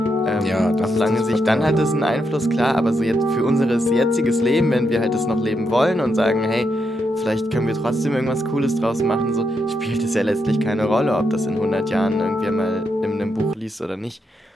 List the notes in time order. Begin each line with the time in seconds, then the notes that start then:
Already playing: D3
0.06 F#4
0.60 A3
0.96 A4
1.33 A3
1.67 D#3 G4
2.42 A#3
2.60 G4
2.77 A#3
3.13 G4
3.49 A#3
3.86 A#4
4.24 A#3
4.42 A#4
4.60 D3 A3
4.96 F#4
5.32 A3
5.70 A4
6.06 A3
6.25 A4
6.62 A3
6.99 A4
7.36 A3
7.52 D#3 G4
7.89 A#3
8.26 G4
8.63 A#3
9.00 G4
9.20 A#3
9.57 G4
9.93 A#3
10.30 G4
10.47 D3 A3
10.83 F#4
11.20 A3
11.56 A4
11.93 A3
12.12 A4
12.49 A3
12.86 A4
13.22 A3
13.40 D#3 G4